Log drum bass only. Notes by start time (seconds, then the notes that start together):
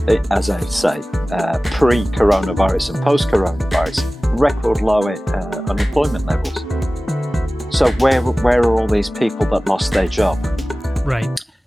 0.10 B1
0.35 B1
1.65 B1
1.91 B1
2.05 A1
2.17 C2
2.57 C2
2.94 C3
3.34 C2
3.46 C2
3.72 B1
3.98 C2
4.23 A1
4.49 A1
5.79 A1
6.04 A1
6.19 G1
6.30 D2
6.71 D2
7.08 D3
7.34 D2
7.74 D2
7.86 C2
8.12 D2
8.26 D2
8.37 B1
8.63 B1
9.93 B1
10.19 B1
10.33 A1
10.44 C2
10.85 C2
11.22 C3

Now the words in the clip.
as I say, uh, pre coronavirus and post coronavirus, record low uh, unemployment levels. So where where are all these people that lost their job? Right.